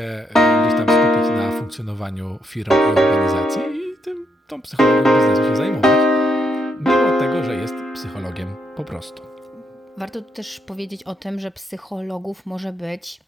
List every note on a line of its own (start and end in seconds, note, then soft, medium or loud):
0.35 0.77 A#3 loud
0.35 0.77 D#4 medium
0.35 0.77 F4 medium
0.35 0.77 A#4 medium
0.35 0.78 D#5 loud
0.88 1.55 A#3 medium
0.88 1.55 D#4 medium
0.88 1.55 F4 medium
0.88 1.55 A#4 medium
0.88 1.55 D#5 loud
2.70 2.87 C#4 medium
2.70 2.87 D#4 medium
2.70 2.87 G4 medium
2.70 2.87 A#4 medium
2.70 2.87 C#5 loud
2.96 3.63 C#4 medium
2.96 3.63 D#4 medium
2.96 3.63 G4 medium
2.96 3.63 A#4 medium
2.96 3.63 C#5 loud
4.79 4.96 C4 medium
4.79 4.96 D#4 medium
4.79 4.96 G#4 medium
4.79 4.96 A#4 medium
4.79 4.96 C5 loud
5.05 5.72 C4 medium
5.05 5.72 D#4 medium
5.05 5.72 G#4 medium
5.05 5.72 A#4 medium
5.05 5.72 C5 loud
5.83 6.67 C4 loud
5.83 6.67 D#4 medium
5.83 6.67 G4 medium
5.83 6.67 C5 medium
5.83 6.67 D#5 loud
6.86 11.26 C4 medium
6.86 11.27 F4 medium
6.86 11.28 G#4 medium
6.90 11.30 C5 loud